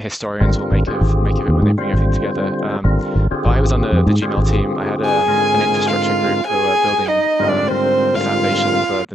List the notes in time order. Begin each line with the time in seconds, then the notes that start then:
0.40 G#1 D3 G3 C4 F4 A#4
0.71 G#1
0.87 D3 C4 F4 G4 G#4, muted fingered electric bass stroke
1.01 G#1
1.48 D#2
1.62 G#2
1.78 D3 G3 C4 F4 C5
1.93 G#1
2.84 G#1 D3 G3 C4 F4 A#4
3.15 G#1
3.31 D3 C4 F4 G4 G#4, muted fingered electric bass stroke
3.46 G#1
3.92 F2
4.06 G#2
4.22 D3 C4 F4 G4 G#4
4.37 G#1
5.05 G#4 G#5
5.28 G#2 D3 G#3 C4 F4 A#4
5.87 F4 F5
6.46 G#4 G#5
7.08 D#4 D#5
7.39 G#2 D3 G3 C4 F4 A#4
7.48 D4 D5
7.67 G#2 D3 G3 C4 F4 A#4 C5
8.14 F4 F5